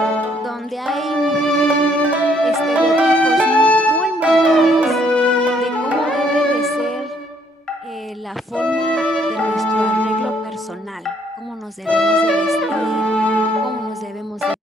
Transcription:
Already playing: A3 A4
0.02 low woodblock
0.23 B3
0.86 D4 D5, high woodblock
1.40 B3
1.70 D4
2.04 G4
2.13 E4 E5
2.54 D4 D5, high woodblock
2.76 E4 E5
2.97 G4 G5
3.22 G5
3.39 A4 A5
4.22 E4 E5, high woodblock
4.44 D4 D5
4.83 B3 B4
4.91 B4
5.47 B3
5.71 A4
5.75 A4
5.91 B3 D4 D5, high woodblock
5.97 D5
6.21 C#4
6.32 D4
6.80 low woodblock
7.68 high woodblock
8.53 E4 E5, low woodblock
8.97 D5
9.39 A3 A4, high woodblock
10.23 low woodblock
11.05 high woodblock
11.87 E4 E5, low woodblock
12.28 D5
12.63 B4
12.69 A3 A4, high woodblock
13.56 high woodblock, low woodblock
14.41 D4 D5, high woodblock
14.50 D4 E5

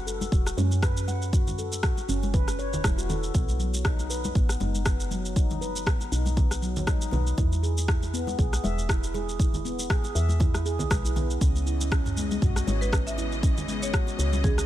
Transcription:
Already playing: F#1
0.07 A4, shaker
0.21 muted conga, high conga, shaker
0.32 E1 F#4, kick, shaker
0.46 cross-stick, muted conga, shaker
0.57 F#2 C#4, high conga, shaker
0.71 high conga, shaker
0.82 B4, kick, cross-stick, muted conga, shaker
0.97 shaker
1.08 F#5, muted conga, high conga, shaker
1.22 shaker
1.33 F#4, kick, muted conga, shaker
1.47 high conga, low conga, shaker
1.58 A4, shaker
1.72 muted conga, shaker
1.83 F#4, kick, cross-stick, shaker
1.98 muted conga, shaker
2.09 F#1 C#4, shaker
2.23 muted conga, high conga, shaker
2.34 B4, kick, low conga, shaker
2.48 cross-stick, muted conga, shaker
2.59 C#5, shaker
2.73 E1, low conga, shaker
2.84 E1 E4, kick, cross-stick, muted conga, high conga, shaker
2.98 F#4, shaker
3.09 A4, muted conga, high conga, low conga, shaker
3.23 shaker
3.34 B1 B3, kick, muted conga, shaker
3.49 high conga, shaker
3.59 F#3, shaker
3.74 muted conga, shaker
3.85 D#4, kick, cross-stick, shaker
3.99 muted conga, shaker
4.10 B4, shaker
4.24 muted conga, high conga, shaker
4.35 A1 B3, kick, shaker
4.49 cross-stick, muted conga, shaker
4.60 F#1 D#4, high conga, shaker
4.75 high conga, shaker
4.86 B3, kick, cross-stick, shaker
5.00 shaker
5.11 F#3, muted conga, high conga, shaker
5.25 shaker
5.36 D#4, kick, muted conga, shaker
5.50 high conga, low conga, shaker
5.61 B4, shaker
5.75 muted conga, shaker
5.86 B3, kick, cross-stick, shaker
6.00 muted conga, shaker
6.12 B1 D#4, shaker
6.26 muted conga, high conga, shaker
6.37 B3, kick, low conga, shaker
6.51 cross-stick, muted conga, shaker
6.62 F#3, shaker
6.76 A1, low conga, shaker
6.87 D#4, kick, cross-stick, muted conga, high conga, shaker
7.01 shaker
7.11 B1 B4, muted conga, high conga, low conga, shaker
7.27 shaker
7.38 E2 E4, kick, muted conga, shaker
7.52 high conga, shaker
7.63 G#4, shaker
7.78 muted conga, shaker
7.88 E4, kick, cross-stick, shaker
8.03 muted conga, shaker
8.14 B3, shaker
8.27 muted conga, high conga, shaker
8.38 B1 G#4, kick, shaker
8.53 cross-stick, muted conga, shaker
8.64 E1 E5, high conga, shaker
8.78 high conga, shaker
8.89 E4, kick, cross-stick, shaker
9.03 shaker
9.14 G#4, muted conga, high conga, shaker
9.29 shaker
9.39 E4, kick, muted conga, shaker
9.53 high conga, low conga, shaker
9.65 B3, shaker
9.79 muted conga, shaker
9.90 G#4, kick, cross-stick, shaker
10.04 muted conga, shaker
10.15 E2 E5, shaker
10.29 muted conga, high conga, shaker
10.40 E4, kick, low conga, shaker
10.54 cross-stick, muted conga, shaker
10.66 G#4, shaker
10.79 B1, low conga, shaker
10.90 B1 B4, kick, cross-stick, muted conga, high conga, shaker
11.05 E4, shaker
11.16 B3, muted conga, high conga, low conga, shaker
11.30 shaker
11.40 C#2 C#3 E3 B3 C#4 D#5, kick, muted conga, shaker
11.55 high conga, shaker
11.66 E4, shaker
11.81 muted conga, shaker
11.92 C#4, kick, cross-stick, shaker
12.06 mid tom, muted conga, shaker
12.17 G#3, shaker
12.31 muted conga, high conga, shaker
12.42 B1 F#4, kick, mid tom, shaker
12.56 cross-stick, muted conga, shaker
12.67 G#1 C#5, high conga, shaker
12.81 B4, high conga, shaker
12.92 C#4, kick, cross-stick, shaker
13.07 E5, shaker
13.18 E4, muted conga, high conga, shaker
13.32 shaker
13.43 C#4, kick, muted conga, shaker
13.57 high conga, low conga, shaker
13.68 G#3, shaker
13.82 C#5, muted conga, shaker
13.93 F#4, kick, cross-stick, shaker
14.07 muted conga, shaker
14.19 C#2 C#5, shaker
14.33 muted conga, high conga, shaker
14.44 C#4 G#4, kick, low conga, shaker
14.58 cross-stick, muted conga, shaker

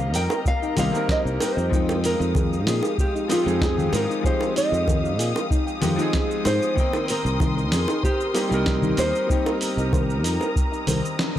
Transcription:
Already playing: C2 G3 A#3 C4 D#4 G4 A#4 D#5 F5 A#5
0.14 F2 D#4 G5, open hi-hat, cabasa
0.30 A#4, high bongo, cabasa
0.45 F5, kick, cabasa
0.62 D#4, cabasa
0.76 C2 G3 A#3 C4 D#4 G4 C5 F5, open hi-hat, high bongo, low conga, cabasa
0.91 G3 A#3 C4 D#4, cabasa
0.96 A#4
1.09 C5 D#5, kick, snare, cabasa
1.25 C2 A#4, cabasa
1.40 C5 G5, open hi-hat, high bongo, cabasa
1.57 F2 G5, cabasa
1.69 F3 G#3 C4 D#4 F5 D#6, kick, cabasa
1.73 D#4 G5
1.89 G4, high bongo, cabasa
2.04 A#4, open hi-hat, cabasa
2.20 F2 D#4, cabasa
2.35 G#4, kick, high bongo, low conga, cabasa
2.53 cabasa
2.67 A#2 D#4 G#4, snare, open hi-hat, cabasa
2.83 G4, high bongo, cabasa
2.98 G4, kick, cabasa
3.15 D#4, cabasa
3.28 F3 G#3 C4 D#4 G4 G#4, open hi-hat, high bongo, cabasa
3.32 F4
3.42 F3 G#3 C4
3.46 F2 D#4 G#4, cabasa
3.61 D#4 G#4, kick, snare, cabasa
3.78 G4, low conga, cabasa
3.93 G#2 A#4, open hi-hat, high bongo, cabasa
4.09 D#4, cabasa
4.21 F3 G#3 C4 D#4 G#4, kick
4.26 G4 C5, cabasa
4.41 high bongo, cabasa
4.56 D#4 D#5, open hi-hat, cabasa
4.72 F2 G4, cabasa
4.87 kick, high bongo, low conga, cabasa
5.04 D#4, cabasa
5.19 A#2 G#4, open hi-hat, cabasa
5.36 high bongo, cabasa
5.51 D#4, kick, cabasa
5.67 G4, cabasa
5.81 F2 F3 G#3 C4 D#4 G4, open hi-hat, high bongo, low conga, cabasa
5.96 F3 G#3 C4 D#4, cabasa
6.00 D#4 G#4
6.13 G#4, kick, snare, cabasa
6.31 cabasa
6.45 G#2 D#4 C5, open hi-hat, high bongo, cabasa
6.62 G4, cabasa
6.74 D#3 A#3 C4 D#4 A#4 C6, kick, cabasa
6.80 G5
6.93 D#4, high bongo, cabasa
7.08 A#4 C5, open hi-hat, cabasa
7.25 C2, cabasa
7.40 D#4, kick, high bongo, low conga, cabasa
7.57 A#4, cabasa
7.72 F2 G#4, snare, open hi-hat, cabasa
7.88 D#4, high bongo, cabasa
8.03 G4 C5, kick, cabasa
8.21 cabasa
8.34 G3 A#3 C4 D#4 G4, open hi-hat, high bongo, cabasa
8.49 C2 G3 A#3 C4 D#4 A#4, cabasa
8.54 A#4
8.66 kick, snare, cabasa
8.82 D#4, low conga, cabasa
8.97 D#2 C5, open hi-hat, high bongo, cabasa
9.15 cabasa
9.27 G3 A#3 C4 D#4 A#5, kick, cabasa
9.31 D#4 G4
9.46 A#4, high bongo, cabasa
9.61 open hi-hat, cabasa
9.77 C2 D#4, cabasa
9.93 C5, kick, high bongo, low conga, cabasa
10.10 cabasa
10.24 F2 D#4, open hi-hat, cabasa
10.40 A#4, high bongo, cabasa
10.56 kick, cabasa
10.72 D#4, cabasa
10.87 C2 C5, open hi-hat, high bongo, low conga, cabasa
11.05 cabasa
11.19 D#4, snare, cabasa
11.35 A#4, low conga

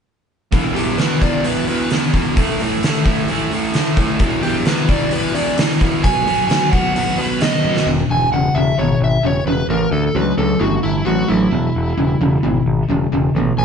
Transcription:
0.52 E2 B2 E3, kick, open hi-hat
0.74 E2 B2 E3 G4, open hi-hat
0.98 E2 B2 E3 B4, snare, open hi-hat
1.21 E2 B2 E3 D5, kick, open hi-hat
1.44 E2 B2 E3 B4, open hi-hat
1.67 E2 B2 E3 B4, open hi-hat
1.90 E2 B2 E3, snare, open hi-hat
2.13 E2 B2 E3, kick, open hi-hat
2.37 A2 E3 A3, kick, open hi-hat
2.60 A2 E3 A3, open hi-hat
2.83 A2 E3 A3, snare, open hi-hat
3.05 A2 E3 A3, kick, open hi-hat
3.28 A2 E3 A3, open hi-hat
3.51 A2 E3 A3, open hi-hat
3.74 A2 E3 A3, snare, open hi-hat
3.97 A2 E3 A3, kick, open hi-hat
4.19 E2 B2 E3, kick, open hi-hat
4.43 E2 B2 E3 G4, open hi-hat
4.65 E2 B2 E3 B4, snare, open hi-hat
4.88 E2 B2 E3 D5, kick, open hi-hat
5.11 E2 B2 E3 B4, open hi-hat
5.34 E2 B2 E3 D5, open hi-hat
5.58 E2 B2 E3, snare, open hi-hat
5.81 E2 B2 E3, kick, open hi-hat
6.04 B2 F#3 B3 G#5, kick, open hi-hat
6.26 B2 F#3 B3, open hi-hat
6.48 B2 F#3 B3 G#5, snare, open hi-hat
6.71 B2 F#3 B3 F#5, kick, open hi-hat
6.96 B2 F#3 B3 F#5, open hi-hat
7.18 B2 F#3 B3 B4, open hi-hat
7.41 B2 F#3 B3 D#5, snare, open hi-hat
7.64 B2 F#3 B3, high tom
7.77 snare
7.87 E1 E2 B2
8.10 E1 G#5
8.32 E1 E2 C#3 F#5
8.55 E1 E2 C#3 E5
8.78 G#1 E2 B2 C#5
9.00 G#1 E5
9.23 E1 E2 C#3 C#5
9.46 E1 E2 C#3 B4
9.69 A1 A2 E3 A#4
9.91 D2 A4
10.15 C#2 A2 F#3 B4
10.38 C#2 A2 F#3 A4
10.59 G1 A2 E3 F#4
10.83 G1 E4
11.05 A1 A2 F#3 F#4
11.28 A1 A2 F#3 E4
11.51 E1 E2 B2
11.76 E1
11.97 E1 E2 C#3
12.21 E1 E2 C#3
12.43 G#1 E2 B2
12.66 G#1
12.89 E1 E2 C#3
13.12 E1 E2 C#3
13.35 A1 E2 B2
13.58 A1 G#5

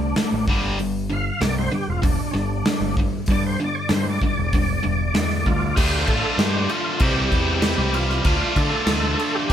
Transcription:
Already playing: C2 D3 A3 D4
0.16 D3 A3, snare, open hi-hat
0.33 A1
0.47 G1 G2 D3 G3, kick
0.79 G2 D3, open hi-hat
1.10 G2 D3 F5
1.41 C2 G2 D3 D5, snare, open hi-hat
1.58 C5
1.72 G2 D3 G4
1.88 E1 F4
2.02 G2 D3 D4, kick, open hi-hat
2.31 G1 G2 D3 C#4
2.36 D4, snare
2.65 G2 D3, snare, open hi-hat
2.80 G1
2.97 G2 D3, kick
3.26 G2, kick, open hi-hat
3.31 D3 D5
3.46 C5
3.60 G2 D3
3.64 D5
3.75 C#5
3.79 D5
3.89 G2 D3, snare, open hi-hat
3.94 C5
4.09 D5
4.22 G2 D3, kick
4.26 D5
4.38 E1
4.53 G2 D3, kick, open hi-hat
4.83 E1 G2 D3
5.14 E2 G2 D3, snare, open hi-hat
5.30 snare
5.46 D2 G2 D3 F4, kick
5.76 D2 D3 A3 D4 F4 G4, kick, crash
6.00 C5
6.07 A1 A4, kick, crash
6.38 G2 G4, snare, crash
6.69 F4, crash
7.00 C2 C3 E3 G3 C4 E4 G4, kick, crash
7.32 E2, kick, crash
7.62 snare, crash
7.78 C2
7.94 F4, crash
8.10 snare
8.24 D2 D3 A3 D4 F4, kick, crash
8.56 D3 A4, kick, crash
8.86 D2, snare, crash
9.19 crash
9.35 G4
9.49 A1 A2, kick

